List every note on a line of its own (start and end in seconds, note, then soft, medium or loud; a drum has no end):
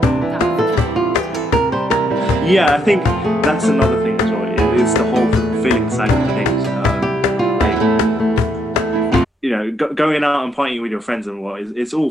0.02 0.21 C3 medium
0.02 0.22 E3 soft
0.02 1.72 G3 soft
0.02 0.40 D4 medium
0.02 muted nylon-string guitar stroke medium
0.02 cajon bass medium
0.21 0.59 E3 medium
0.21 0.58 E4 medium
0.39 0.58 C3 medium
0.39 0.58 E3 medium
0.39 0.58 G3 medium
0.39 0.57 C4 medium
0.39 0.57 E4 medium
0.39 0.59 F4 medium
0.39 cajon slap medium
0.58 1.16 E3 medium
0.58 0.66 G3 soft
0.58 0.67 C4 soft
0.58 0.67 E4 soft
0.58 0.78 A4 medium
0.58 cajon slap soft
0.67 0.71 E3 soft
0.67 0.71 G3 soft
0.67 0.71 C4 soft
0.67 0.72 E4 soft
0.72 0.75 E3 medium
0.72 0.76 G3 medium
0.72 0.76 C4 medium
0.72 0.76 E4 medium
0.76 1.13 C3 medium
0.76 1.13 E3 medium
0.76 1.13 G3 medium
0.76 1.14 C4 medium
0.76 1.14 E4 medium
0.76 1.13 G4 medium
0.76 cajon bass medium
0.96 1.15 F4 medium
1.14 1.52 E3 medium
1.14 1.34 G4 medium
1.14 muted nylon-string guitar stroke soft
1.14 cajon slap loud
1.33 1.53 G3 soft
1.33 1.53 C4 soft
1.33 1.52 E4 soft
1.33 1.52 A4 medium
1.52 3.04 C3 medium
1.52 1.72 A#4 medium
1.52 muted nylon-string guitar stroke medium
1.52 cajon bass medium
1.72 2.09 G3 medium
1.72 1.90 C5 medium
1.90 2.10 C3 medium
1.90 2.10 E3 medium
1.90 2.10 A#3 medium
1.90 2.10 C4 medium
1.90 2.09 E4 medium
1.90 3.05 A#4 medium
1.90 cajon slap medium
2.10 2.67 G3 medium
2.10 2.15 A#3 soft
2.10 2.15 C4 soft
2.10 2.16 E4 soft
2.10 cajon slap soft
2.16 2.19 E3 soft
2.16 2.20 A#3 soft
2.16 2.20 C4 soft
2.16 2.21 E4 soft
2.20 2.24 E3 soft
2.20 2.24 A#3 medium
2.20 2.25 C4 soft
2.20 2.25 E4 medium
2.25 2.29 E3 medium
2.25 2.29 A#3 medium
2.25 2.29 C4 medium
2.25 2.30 E4 medium
2.29 2.66 C3 medium
2.29 2.66 E3 medium
2.29 2.67 A#3 medium
2.29 2.67 C4 medium
2.29 2.67 E4 medium
2.29 cajon bass medium
2.67 2.87 D3 medium
2.67 muted nylon-string guitar stroke soft
2.67 cajon slap medium
2.87 3.06 E3 medium
2.87 3.06 A#3 soft
2.87 3.06 C4 soft
2.87 3.05 E4 soft
2.87 cajon slap soft
3.05 3.43 F2 medium
3.05 3.43 C3 medium
3.05 3.42 F3 medium
3.05 4.56 F3 medium
3.05 3.44 A3 medium
3.05 3.44 C4 medium
3.05 3.24 F4 medium
3.05 3.44 F4 medium
3.05 cajon bass medium
3.24 3.62 A3 medium
3.24 3.44 G#4 medium
3.44 3.62 F3 soft
3.44 3.62 A3 soft
3.44 3.63 C4 soft
3.44 3.62 F4 soft
3.44 3.80 A4 medium
3.44 cajon slap medium
3.62 3.82 F3 soft
3.62 4.18 A3 medium
3.62 3.82 A3 soft
3.62 3.82 C4 soft
3.62 3.81 F4 soft
3.62 4.20 C5 medium
3.81 4.38 A4 medium
3.81 muted nylon-string guitar stroke medium
3.81 cajon bass medium
4.00 4.20 F3 soft
4.00 4.19 A3 soft
4.00 4.19 C4 soft
4.00 4.19 F4 soft
4.19 4.58 F3 soft
4.19 4.55 A3 medium
4.19 4.57 A3 soft
4.19 4.57 C4 soft
4.19 4.57 F4 soft
4.19 cajon slap medium
4.57 6.09 E2 medium
4.57 4.95 E2 medium
4.57 4.95 A2 medium
4.57 4.94 E3 medium
4.57 4.95 A3 medium
4.57 4.95 B3 medium
4.57 4.96 E4 medium
4.57 4.78 G#4 medium
4.57 cajon bass medium
4.57 cajon slap soft
4.77 5.13 A3 medium
4.77 5.34 A4 medium
4.95 5.13 E3 soft
4.95 5.14 A3 soft
4.95 5.13 B3 soft
4.95 5.13 E4 soft
4.95 5.16 B4 medium
4.95 cajon slap medium
5.14 5.32 E3 soft
5.14 6.07 A3 medium
5.14 5.33 A3 soft
5.14 5.33 B3 soft
5.14 5.32 E4 soft
5.14 5.35 D5 medium
5.33 5.91 B4 medium
5.33 muted nylon-string guitar stroke medium
5.33 cajon bass medium
5.52 5.71 E3 soft
5.52 5.71 A3 soft
5.52 5.71 B3 soft
5.52 5.70 E4 soft
5.71 5.91 A2 medium
5.71 6.08 E3 soft
5.71 6.09 A3 soft
5.71 6.09 B3 soft
5.71 6.09 E4 soft
5.71 cajon slap loud
5.91 6.10 B2 medium
6.09 6.27 C3 medium
6.09 7.59 C3 medium
6.09 6.14 E3 medium
6.09 6.14 G3 medium
6.09 6.14 C4 medium
6.09 6.28 D4 medium
6.09 6.15 E4 medium
6.09 cajon bass loud
6.15 6.18 E3 soft
6.15 6.19 G3 soft
6.15 6.19 C4 soft
6.15 6.19 E4 soft
6.19 6.23 E3 soft
6.19 6.23 G3 soft
6.19 6.24 C4 soft
6.19 6.24 E4 medium
6.24 6.27 E3 soft
6.24 6.28 G3 medium
6.24 6.28 C4 medium
6.24 6.28 E4 medium
6.24 6.83 E4 medium
6.28 6.47 C3 medium
6.28 6.47 E3 medium
6.28 6.66 G3 medium
6.28 6.47 G3 medium
6.28 6.47 C4 medium
6.28 6.46 E4 medium
6.46 6.84 G3 soft
6.46 6.85 C4 soft
6.46 6.84 E4 soft
6.46 6.64 F4 medium
6.46 cajon slap medium
6.64 7.23 G3 medium
6.64 7.01 G4 loud
6.84 7.42 E4 medium
6.84 muted nylon-string guitar stroke medium
6.84 cajon bass loud
7.02 7.39 G4 loud
7.22 7.41 E3 soft
7.22 7.41 G3 soft
7.22 7.62 G3 medium
7.22 7.42 C4 soft
7.22 7.40 E4 soft
7.22 cajon slap loud
7.39 7.61 C4 soft
7.39 7.60 E4 soft
7.39 7.60 F4 medium
7.44 7.61 G3 soft
7.60 7.79 E2 medium
7.60 9.11 E2 medium
7.60 7.70 A2 medium
7.60 7.70 E3 medium
7.60 7.71 A3 medium
7.60 7.71 B3 medium
7.60 8.94 E4 medium
7.60 7.71 E4 medium
7.60 cajon bass loud
7.60 cajon slap soft
7.71 7.74 A2 soft
7.71 7.75 E3 soft
7.71 7.75 A3 soft
7.71 7.75 B3 soft
7.71 7.75 E4 soft
7.76 7.79 A2 medium
7.76 7.79 E3 medium
7.76 7.79 A3 medium
7.76 7.80 B3 medium
7.76 7.80 E4 medium
7.80 7.98 E2 medium
7.80 7.98 A2 medium
7.80 7.98 E3 medium
7.80 7.99 A3 medium
7.80 7.98 B3 medium
7.80 7.98 E4 medium
7.99 8.35 E3 soft
7.99 8.35 A3 soft
7.99 8.19 A3 soft
7.99 8.36 B3 soft
7.99 8.36 E4 soft
7.99 cajon slap loud
8.19 8.75 A3 medium
8.19 cajon slap soft
8.36 muted nylon-string guitar stroke medium
8.36 cajon bass loud
8.74 8.93 E3 soft
8.74 8.93 A3 soft
8.74 9.11 A3 medium
8.74 8.92 B3 soft
8.74 8.91 E4 medium
8.74 cajon slap loud
8.93 9.13 E3 soft
8.93 9.12 A3 soft
8.93 9.12 B3 soft
8.93 9.12 E4 soft
8.93 9.11 E4 medium
8.93 cajon slap soft
9.12 9.25 F2 medium
9.12 9.25 C3 medium
9.12 9.25 F3 medium
9.12 9.25 A3 medium
9.12 9.25 C4 medium
9.12 9.25 F4 medium
9.12 cajon bass loud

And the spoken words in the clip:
that fulfilling to me. Yeah, I think that's another thing as well. It, it's the whole fulfilling side of things. Um, like, you know, go, going out and partying with your friends and what is it's all